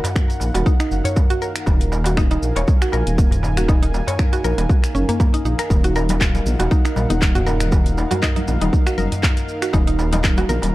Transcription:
Already playing: D#4 A#4 F5 F#5
0.04 closed hi-hat, darbuka tek, darbuka dum, shaker
0.16 finger snap, kick, shaker
0.30 closed hi-hat, shaker
0.40 A#1, darbuka tek, shaker
0.54 D#1 F#4, closed hi-hat, darbuka ka, shaker
0.66 D#4, kick, shaker
0.80 D#4, finger snap, closed hi-hat, shaker
0.91 F#1, shaker
1.04 C#5, closed hi-hat, darbuka dum, shaker
1.16 kick, darbuka ka, shaker
1.30 F#4, closed hi-hat, shaker
1.42 A#4, shaker
1.56 finger snap, closed hi-hat, shaker
1.66 D#1 G#5, kick, darbuka tek, shaker
1.81 closed hi-hat, shaker
1.92 darbuka ka, shaker
2.04 F#4, closed hi-hat, darbuka tek, shaker
2.17 D#4, finger snap, kick, shaker
2.31 D#4, closed hi-hat, darbuka ka, shaker
2.43 A#1, shaker
2.56 D#1 C#5, closed hi-hat, darbuka ka, shaker
2.68 kick, shaker
2.82 F#4, finger snap, closed hi-hat, shaker
2.92 A#1 A#4, darbuka tek, shaker
3.07 D#1, closed hi-hat, shaker
3.18 kick, shaker
3.31 closed hi-hat, darbuka dum, shaker
3.43 darbuka tek, shaker
3.57 F#4, finger snap, closed hi-hat, shaker
3.68 D#4, kick, darbuka tek, shaker
3.83 D#4, closed hi-hat, shaker
3.94 darbuka ka, shaker
4.07 C#5, closed hi-hat, darbuka tek, darbuka dum, shaker
4.19 finger snap, kick, shaker
4.33 F#4, closed hi-hat, darbuka ka, shaker
4.44 A#1 A#4, darbuka tek, shaker
4.58 D#1, closed hi-hat, darbuka ka, shaker
4.69 kick, shaker
4.84 finger snap, closed hi-hat, shaker
4.95 F#1 C#4, shaker
5.09 A#3, closed hi-hat, darbuka dum, shaker
5.20 A#3, kick, darbuka ka, shaker
5.34 D#4, closed hi-hat, shaker
5.45 A#1 D#4, shaker
5.59 A#4, finger snap, closed hi-hat, shaker
5.70 D#1 F#5, kick, darbuka tek, shaker
5.84 F#4, closed hi-hat, shaker
5.96 A#4, darbuka ka, shaker
6.09 closed hi-hat, high conga, darbuka tek, shaker
6.21 finger snap, kick, clap, shaker
6.35 closed hi-hat, darbuka ka, high conga, shaker
6.46 A#1, low conga, shaker
6.59 D#1 F#4, closed hi-hat, darbuka ka, high conga, shaker
6.71 D#4, kick, shaker
6.85 D#4, finger snap, closed hi-hat, shaker
6.96 A#1, high conga, darbuka tek, shaker
7.10 D#1 D#4, closed hi-hat, low conga, shaker
7.22 kick, clap, shaker
7.35 F#4, closed hi-hat, low conga, darbuka dum, shaker
7.47 A#4, darbuka tek, shaker
7.60 finger snap, closed hi-hat, shaker
7.72 kick, darbuka tek, shaker
7.86 closed hi-hat, shaker
7.98 darbuka ka, shaker
8.11 F#4, closed hi-hat, high conga, darbuka tek, darbuka dum, shaker
8.22 D#4, finger snap, kick, clap, shaker
8.36 D#4, closed hi-hat, high conga, shaker
8.48 A#1, darbuka tek, low conga, shaker
8.61 D#1 D#4, closed hi-hat, darbuka ka, high conga, shaker
8.73 kick, high conga, shaker
8.87 F#4, finger snap, closed hi-hat, shaker
8.98 F#1 A#4, high conga, shaker
9.12 closed hi-hat, darbuka dum, shaker
9.23 kick, clap, darbuka ka, shaker
9.37 closed hi-hat, shaker
9.48 shaker
9.62 F#4, finger snap, closed hi-hat, shaker
9.73 D#1 D#4 A#5, kick, darbuka tek, shaker
9.87 D#4, closed hi-hat, shaker
9.99 darbuka ka, shaker
10.13 D#4, closed hi-hat, darbuka tek, high conga, shaker
10.24 finger snap, kick, clap, shaker
10.37 F#4, closed hi-hat, darbuka ka, high conga, shaker
10.49 A#1 A#4, low conga, shaker
10.62 D#1, closed hi-hat, darbuka ka, high conga, shaker

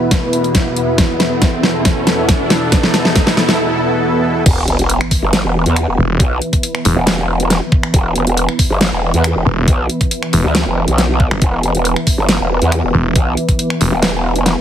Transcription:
Already playing: E2 B2 B3 E4 B4, riser
0.11 kick, snare, closed hi-hat
0.33 closed hi-hat
0.44 closed hi-hat
0.55 kick, snare, closed hi-hat
0.76 closed hi-hat
0.98 A4, kick, snare, closed hi-hat
1.20 snare, closed hi-hat
1.42 kick, snare, closed hi-hat
1.63 snare
1.85 kick, snare, closed hi-hat
2.07 snare, closed hi-hat
2.29 kick, snare, closed hi-hat
2.50 snare, closed hi-hat
2.72 kick, snare, closed hi-hat
2.83 snare
2.94 snare, closed hi-hat
3.05 snare
3.16 kick, snare, closed hi-hat
3.27 snare
3.37 snare
3.49 snare
4.46 E1 E3 B3 B4 E5 B5, kick, closed hi-hat, crash, sub drop
4.68 F1, closed hi-hat
4.79 E1, closed hi-hat
4.89 closed hi-hat
5.01 finger snap
5.11 kick, open hi-hat
5.22 G1
5.33 snare, closed hi-hat
5.44 E1
5.66 E2, closed hi-hat
5.76 finger snap, closed hi-hat
5.88 E1
5.98 E1
6.20 B1, kick, closed hi-hat
6.42 closed hi-hat
6.53 kick, closed hi-hat
6.63 closed hi-hat
6.75 finger snap
6.85 E1, open hi-hat
6.96 E1
7.07 snare, closed hi-hat
7.40 closed hi-hat
7.50 snare, closed hi-hat
7.72 kick
7.83 finger snap
7.94 E1, kick, closed hi-hat
8.16 F1, closed hi-hat
8.27 E1, closed hi-hat
8.37 closed hi-hat
8.49 finger snap
8.59 kick, open hi-hat
8.70 G1
8.81 snare, closed hi-hat
8.92 E1
9.14 E2, closed hi-hat
9.24 finger snap, closed hi-hat
9.36 E1
9.46 E1
9.68 B1, kick, closed hi-hat
9.90 closed hi-hat
10.01 kick, closed hi-hat
10.11 closed hi-hat
10.23 finger snap
10.33 E1, open hi-hat
10.44 D2
10.55 snare, closed hi-hat
10.66 F1
10.88 B1, closed hi-hat
10.98 snare, closed hi-hat
11.20 kick
11.31 G1, finger snap
11.42 E1 D6, kick, closed hi-hat
11.63 F1, closed hi-hat
11.75 E1, closed hi-hat
11.85 closed hi-hat
11.96 finger snap
12.07 kick, open hi-hat
12.18 G1
12.29 snare, closed hi-hat
12.40 E1
12.62 E2, closed hi-hat
12.72 finger snap, closed hi-hat
12.83 E1
12.94 E1
13.16 B1, kick, closed hi-hat
13.37 closed hi-hat
13.49 kick, closed hi-hat
13.59 closed hi-hat
13.70 finger snap
13.81 E1, open hi-hat
13.92 E1
14.03 snare, closed hi-hat
14.36 closed hi-hat
14.46 snare, closed hi-hat

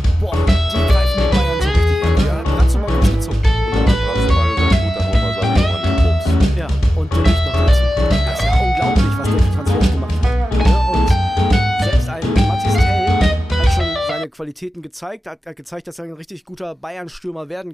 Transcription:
0.04 E1, muted clean electric guitar stroke, kick, snare, ride
0.32 E1 E3 D4 G#4 C#5, snare, ride
0.46 E1 E5, muted clean electric guitar stroke, kick, snare, ride
0.74 E1 E3 D4 G#4 C#5, snare, ride
0.88 B1 D5, muted clean electric guitar stroke, kick, snare, ride
1.17 B1 E3 D4 G#4 C#5, snare, ride
1.31 C#2 B4, muted clean electric guitar stroke, kick, snare, ride
1.60 C#2 G#4, muted clean electric guitar stroke, snare, ride
1.74 E2, muted clean electric guitar stroke, kick, snare, ride
2.02 E2 E3 D4 G#4 C#5, snare, ride
2.16 C#2 G#3, muted clean electric guitar stroke, kick, snare, ride
2.32 E3
2.45 C#2 E3 G#3 D4 G#4 C#5, snare, ride
2.59 B1 E3, muted clean electric guitar stroke, kick, snare, ride
2.74 G#3
2.88 B1 E3 D4 G#4 C#5, snare, ride
3.01 G#1 E3, muted clean electric guitar stroke, kick, snare, ride
3.30 G#1, muted clean electric guitar stroke, snare, ride
3.44 A1 A4, muted clean electric guitar stroke, kick, snare, ride
3.72 A1 A2 G3 C#4 F#4, snare, ride
3.86 A1 B4, muted clean electric guitar stroke, kick, snare, ride
4.14 A1 A2 G3 C#4 F#4, snare, ride
4.28 E2 C#5, muted clean electric guitar stroke, kick, snare, ride
4.57 E2 A2 G3 C#4 F#4 C#5, snare, ride
4.70 F#2 E5, muted clean electric guitar stroke, kick, snare, ride
4.99 F#2, muted clean electric guitar stroke, snare, ride
5.13 A2 E5, muted clean electric guitar stroke, kick, snare, ride
5.41 A2 G3 C#4 F#4 G5, snare, ride
5.55 F#2 E5, muted clean electric guitar stroke, kick, snare, ride
5.83 F#2 A2 G3 C#4 F#4, snare, ride
5.97 E2, muted clean electric guitar stroke, kick, snare, ride
6.25 E2 A2 G3 C#4 F#4, snare, ride
6.40 C#2, muted clean electric guitar stroke, kick, snare, ride
6.69 C#2, muted clean electric guitar stroke, snare, ride
6.83 E1, muted clean electric guitar stroke, kick, snare, ride
7.11 E1 E3 D4 G#4 C#5, snare, ride
7.25 E1 E5, muted clean electric guitar stroke, kick, snare, ride
7.53 E1 E3 D4 G#4 C#5, snare, ride
7.68 B1 D5, muted clean electric guitar stroke, kick, snare, ride
7.96 B1 E3 D4 G#4 C#5, snare, ride
8.10 C#2 E5, muted clean electric guitar stroke, kick, snare, ride
8.39 A1 F#5, muted clean electric guitar stroke, snare, ride
8.53 B1, muted clean electric guitar stroke, kick, snare, ride
8.81 B2 A3 D#4 G#4, snare, ride
8.95 G#2 C#4, muted clean electric guitar stroke, kick, snare, ride
9.24 G#2 B2 A3 D#4 G#4, snare, ride
9.38 F#2, muted clean electric guitar stroke, kick, snare, ride
9.55 C#4
9.66 F#2 B2 A3 B3 D#4 G#4, snare, ride
9.80 D#2, muted clean electric guitar stroke, kick, snare, ride
9.96 G#3
10.09 D#2, muted clean electric guitar stroke, snare, ride
10.22 B1 B3, muted clean electric guitar stroke, kick, snare, ride
10.51 B1 B2 A3 D#4 G#4, snare, ride
10.61 G#5, muted clean electric guitar stroke, ride
10.65 B1 A5, kick, snare
10.93 B1 B2 A3 D#4 G#4, snare, ride
11.07 F#2 G5, muted clean electric guitar stroke, kick, snare, ride
11.37 F#2 B2 A3 D#4 G#4, snare, ride
11.50 G#2 F#5, muted clean electric guitar stroke, kick, snare, ride
11.79 G#2 D5, muted clean electric guitar stroke, snare, ride
11.93 B2, muted clean electric guitar stroke, kick, snare, ride
12.22 B2 A3 D#4 G#4, snare, ride
12.35 G#2 G5, muted clean electric guitar stroke, kick, snare, ride
12.65 G#2 B2 A3 D#4 G#4, snare, ride
12.76 F#2 F5 F#5, muted clean electric guitar stroke, kick, snare, ride
13.07 F#2 B2 A3 D#4 G#4, snare, ride
13.21 D#2 D#5, muted clean electric guitar stroke, kick, snare, ride
13.50 D#2 B4, muted clean electric guitar stroke, snare, ride
13.63 E1 G5, muted clean electric guitar stroke, kick, snare, crash, ride
13.80 E5
13.95 D5
14.09 E5

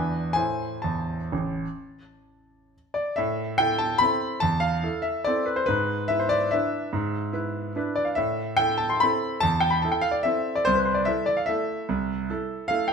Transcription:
Already playing: E2 D4 E4 B4 G#5
0.33 A2 E4 C5 G#5
0.82 E2 A5
1.32 A1
2.94 D5
3.16 A2 E5
3.58 E4 A4 G5
3.78 A5
3.98 C4 E4 A4 B5
4.40 E2 A5
4.60 F5
4.83 E4 A4
5.02 E5
5.24 C4 E4 A4 D5
5.46 B4
5.56 C5
5.66 G#2 B4
6.08 E4 B4 E5
6.19 C5
6.29 D5
6.51 D4 E4 B4 E5
6.93 G#2
7.33 E4 B4
7.76 D4 E4 B4
7.96 D5
8.05 F5
8.15 A2 E5
8.57 E4 A4 G5
8.78 A5
8.90 C6
9.00 C4 E4 A4 B5
9.40 E2 A5
9.60 G5
9.70 B5
9.82 E4 A4 A5
9.92 G5
10.01 F5
10.11 D5
10.23 C4 E4 A4 E5
10.55 D5
10.65 C2 C5
10.75 B4
10.85 C5
10.94 D5
11.05 E4 A4 E5
11.26 D5
11.37 F5
11.46 A3 E4 A4 E5
11.89 C2
12.30 E4 A4
12.68 A3 E4 A4 F5
12.88 G5

